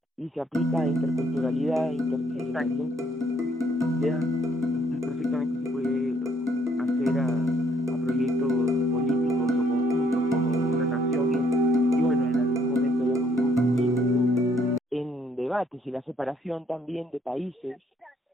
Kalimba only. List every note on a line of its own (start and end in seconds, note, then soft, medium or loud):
0.55 3.78 E3 medium
0.55 0.77 B3 medium
0.77 0.97 E4 soft
0.96 1.18 B3 medium
1.18 1.37 G4 soft
1.37 1.78 B3 medium
1.76 1.99 G4 medium
1.99 2.40 B3 soft
2.40 2.59 G4 medium
2.60 3.01 B3 soft
2.99 3.22 G4 medium
3.21 3.41 B3 soft
3.39 3.62 E4 soft
3.61 3.79 B3 medium
3.81 7.04 E3 medium
3.81 4.03 B3 medium
4.03 4.22 E4 soft
4.22 4.44 B3 medium
4.44 4.63 G4 soft
4.63 5.04 B3 medium
5.03 5.25 G4 medium
5.24 5.66 B3 medium
5.66 5.85 G4 soft
5.85 6.26 B3 medium
6.26 6.48 G4 medium
6.47 6.67 B3 medium
6.67 6.89 E4 soft
6.88 7.05 B3 medium
7.06 10.28 E3 medium
7.06 7.29 B3 medium
7.28 7.48 G4 medium
7.47 7.89 B3 medium
7.88 8.10 G4 medium
8.09 8.29 B3 medium
8.28 8.51 G4 medium
8.50 8.69 B3 medium
8.68 9.10 G4 medium
9.09 9.32 B3 medium
9.30 9.50 G4 medium
9.49 9.91 B3 medium
9.90 10.13 G4 medium
10.13 10.30 B3 medium
10.32 13.51 E3 medium
10.32 10.54 B3 medium
10.53 10.73 G4 medium
10.73 11.13 B3 medium
11.13 11.35 G4 medium
11.34 11.53 B3 medium
11.52 11.75 G4 medium
11.74 11.94 B3 medium
11.92 12.34 G4 medium
12.34 12.56 B3 medium
12.56 12.75 G4 medium
12.76 13.16 B3 medium
13.15 13.37 G4 medium
13.38 13.56 B3 medium
13.57 14.78 B2 medium
13.57 13.78 B3 medium
13.78 13.96 F#4 medium
13.97 14.37 B3 medium
14.37 14.58 F#4 medium
14.58 14.76 B3 medium